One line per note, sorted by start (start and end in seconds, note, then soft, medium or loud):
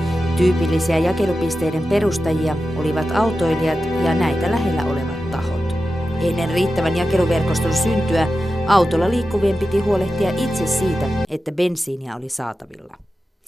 0.00 1.71 E1 soft
0.00 1.71 E2 soft
0.00 1.72 E2 soft
0.00 1.71 B3 soft
0.00 1.71 G4 soft
0.00 1.71 B4 soft
0.00 1.71 B5 soft
0.00 3.16 F#6 soft
1.74 5.24 E1 soft
1.74 5.24 E2 soft
1.74 5.24 B3 soft
1.74 5.24 G4 soft
1.74 5.24 B4 soft
1.74 5.24 B5 soft
3.52 5.64 B5 soft
3.52 5.64 B6 soft
5.28 8.77 E1 soft
5.28 8.77 E2 soft
5.28 8.78 E2 soft
5.28 8.77 A3 soft
5.28 8.77 G4 soft
5.28 8.78 G4 soft
5.28 8.77 C5 soft
5.28 8.80 C5 soft
5.28 8.80 A5 soft
8.81 11.25 E1 soft
8.81 11.25 E2 soft
8.81 11.25 A3 soft
8.81 11.25 G4 soft
8.81 11.25 C5 soft
8.81 11.25 A5 soft
8.81 11.25 A6 soft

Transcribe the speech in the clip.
Tyypillisiä jakelupisteiden perustajia olivat autoilijat ja näitä lähellä olevat tahot. Ennen riittävän jakeluverkoston syntyä autolla liikkuvien piti huolehtia itse siitä, että bensiiniä oli saatavilla.